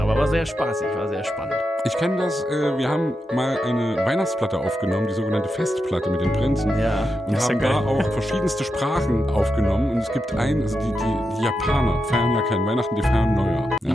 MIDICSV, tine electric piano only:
0, 0, Header, 1, 2, 480
1, 0, Start_track
1, 0, Key_signature, 4, "minor"
1, 0, Tempo, 677966
1, 588, Time_signature, 4, 2, 24, 8
1, 9755, End_track
2, 0, Start_track
2, 0, Title_t, "Tine electric piano"
2, 0, Program_c, 0, 4
2, 0, Note_on_c, 0, 68, 61
2, 0, Note_on_c, 0, 72, 84
2, 73, Note_on_c, 0, 73, 69
2, 104, Note_off_c, 0, 72, 0
2, 110, Note_off_c, 0, 68, 0
2, 110, Note_off_c, 0, 73, 0
2, 113, Note_on_c, 0, 72, 84
2, 119, Note_on_c, 0, 68, 69
2, 219, Note_off_c, 0, 72, 0
2, 224, Note_off_c, 0, 68, 0
2, 344, Note_on_c, 0, 75, 67
2, 407, Note_off_c, 0, 75, 0
2, 415, Note_on_c, 0, 73, 94
2, 421, Note_on_c, 0, 68, 75
2, 804, Note_off_c, 0, 68, 0
2, 816, Note_on_c, 0, 78, 64
2, 842, Note_off_c, 0, 73, 0
2, 883, Note_off_c, 0, 78, 0
2, 898, Note_on_c, 0, 76, 91
2, 903, Note_on_c, 0, 73, 66
2, 1062, Note_off_c, 0, 73, 0
2, 1063, Note_off_c, 0, 76, 0
2, 1070, Note_on_c, 0, 73, 75
2, 1072, Note_on_c, 0, 76, 93
2, 1348, Note_off_c, 0, 73, 0
2, 1349, Note_off_c, 0, 76, 0
2, 1376, Note_on_c, 0, 75, 88
2, 1377, Note_on_c, 0, 71, 72
2, 1490, Note_off_c, 0, 75, 0
2, 1499, Note_on_c, 0, 75, 64
2, 1505, Note_off_c, 0, 71, 0
2, 1541, Note_off_c, 0, 75, 0
2, 1556, Note_on_c, 0, 68, 69
2, 1558, Note_on_c, 0, 73, 90
2, 1768, Note_off_c, 0, 73, 0
2, 1773, Note_off_c, 0, 68, 0
2, 1777, Note_on_c, 0, 73, 61
2, 1842, Note_off_c, 0, 73, 0
2, 1864, Note_on_c, 0, 68, 63
2, 1866, Note_on_c, 0, 71, 78
2, 1941, Note_off_c, 0, 68, 0
2, 1943, Note_off_c, 0, 71, 0
2, 2044, Note_on_c, 0, 68, 68
2, 2045, Note_on_c, 0, 71, 84
2, 2175, Note_off_c, 0, 68, 0
2, 2175, Note_off_c, 0, 71, 0
2, 2331, Note_on_c, 0, 73, 82
2, 2333, Note_on_c, 0, 69, 66
2, 2462, Note_off_c, 0, 69, 0
2, 2468, Note_on_c, 0, 76, 72
2, 2475, Note_off_c, 0, 73, 0
2, 2505, Note_off_c, 0, 76, 0
2, 2517, Note_on_c, 0, 69, 73
2, 2519, Note_on_c, 0, 75, 97
2, 2791, Note_off_c, 0, 69, 0
2, 2810, Note_on_c, 0, 73, 68
2, 2816, Note_on_c, 0, 76, 89
2, 2821, Note_off_c, 0, 75, 0
2, 3259, Note_off_c, 0, 73, 0
2, 3298, Note_on_c, 0, 71, 68
2, 3305, Note_off_c, 0, 76, 0
2, 3305, Note_on_c, 0, 75, 90
2, 3459, Note_off_c, 0, 71, 0
2, 3474, Note_on_c, 0, 69, 65
2, 3479, Note_on_c, 0, 73, 86
2, 3480, Note_off_c, 0, 75, 0
2, 3691, Note_off_c, 0, 69, 0
2, 3694, Note_off_c, 0, 73, 0
2, 3702, Note_on_c, 0, 73, 60
2, 3764, Note_off_c, 0, 73, 0
2, 3765, Note_on_c, 0, 68, 63
2, 3772, Note_on_c, 0, 71, 78
2, 3894, Note_on_c, 0, 73, 61
2, 3898, Note_off_c, 0, 68, 0
2, 3916, Note_off_c, 0, 71, 0
2, 3937, Note_off_c, 0, 73, 0
2, 3953, Note_on_c, 0, 66, 62
2, 3962, Note_on_c, 0, 71, 77
2, 4228, Note_off_c, 0, 66, 0
2, 4261, Note_on_c, 0, 68, 69
2, 4262, Note_off_c, 0, 71, 0
2, 4271, Note_on_c, 0, 73, 95
2, 4643, Note_off_c, 0, 68, 0
2, 4665, Note_on_c, 0, 78, 68
2, 4688, Note_off_c, 0, 73, 0
2, 4726, Note_off_c, 0, 78, 0
2, 4739, Note_on_c, 0, 73, 74
2, 4740, Note_on_c, 0, 76, 91
2, 5184, Note_off_c, 0, 73, 0
2, 5215, Note_on_c, 0, 71, 64
2, 5221, Note_on_c, 0, 75, 88
2, 5226, Note_off_c, 0, 76, 0
2, 5333, Note_off_c, 0, 75, 0
2, 5342, Note_on_c, 0, 75, 61
2, 5343, Note_off_c, 0, 71, 0
2, 5381, Note_off_c, 0, 75, 0
2, 5398, Note_on_c, 0, 68, 63
2, 5399, Note_on_c, 0, 73, 80
2, 5613, Note_off_c, 0, 68, 0
2, 5618, Note_off_c, 0, 73, 0
2, 5626, Note_on_c, 0, 73, 56
2, 5686, Note_off_c, 0, 73, 0
2, 5687, Note_on_c, 0, 68, 60
2, 5692, Note_on_c, 0, 72, 77
2, 5853, Note_off_c, 0, 68, 0
2, 5873, Note_off_c, 0, 72, 0
2, 5882, Note_on_c, 0, 68, 65
2, 5883, Note_on_c, 0, 72, 79
2, 6153, Note_off_c, 0, 68, 0
2, 6154, Note_off_c, 0, 72, 0
2, 6180, Note_on_c, 0, 68, 67
2, 6185, Note_on_c, 0, 73, 85
2, 6624, Note_off_c, 0, 68, 0
2, 6627, Note_off_c, 0, 73, 0
2, 6669, Note_on_c, 0, 76, 85
2, 6670, Note_on_c, 0, 73, 66
2, 7048, Note_off_c, 0, 73, 0
2, 7049, Note_off_c, 0, 76, 0
2, 7057, Note_on_c, 0, 76, 64
2, 7122, Note_off_c, 0, 76, 0
2, 7149, Note_on_c, 0, 71, 62
2, 7149, Note_on_c, 0, 75, 82
2, 7305, Note_off_c, 0, 71, 0
2, 7320, Note_on_c, 0, 56, 53
2, 7320, Note_on_c, 0, 73, 70
2, 7322, Note_off_c, 0, 75, 0
2, 7755, Note_on_c, 0, 83, 62
2, 7788, Note_off_c, 0, 83, 0
2, 7792, Note_on_c, 0, 81, 85
2, 7806, Note_on_c, 0, 76, 70
2, 8064, Note_off_c, 0, 73, 0
2, 8065, Note_off_c, 0, 56, 0
2, 8068, Note_off_c, 0, 81, 0
2, 8075, Note_off_c, 0, 76, 0
2, 8092, Note_on_c, 0, 83, 86
2, 8096, Note_on_c, 0, 80, 67
2, 8223, Note_on_c, 0, 87, 68
2, 8224, Note_off_c, 0, 80, 0
2, 8236, Note_off_c, 0, 83, 0
2, 8262, Note_off_c, 0, 87, 0
2, 8277, Note_on_c, 0, 85, 95
2, 8285, Note_on_c, 0, 80, 77
2, 8555, Note_off_c, 0, 80, 0
2, 8580, Note_off_c, 0, 85, 0
2, 8589, Note_on_c, 0, 83, 95
2, 8596, Note_on_c, 0, 80, 73
2, 9212, Note_off_c, 0, 80, 0
2, 9233, Note_on_c, 0, 80, 93
2, 9240, Note_on_c, 0, 76, 73
2, 9256, Note_off_c, 0, 83, 0
2, 9685, Note_off_c, 0, 76, 0
2, 9701, Note_off_c, 0, 80, 0
2, 9710, Note_on_c, 0, 80, 76
2, 9711, Note_on_c, 0, 83, 96
2, 9755, Note_off_c, 0, 80, 0
2, 9755, Note_off_c, 0, 83, 0
2, 9755, End_track
0, 0, End_of_file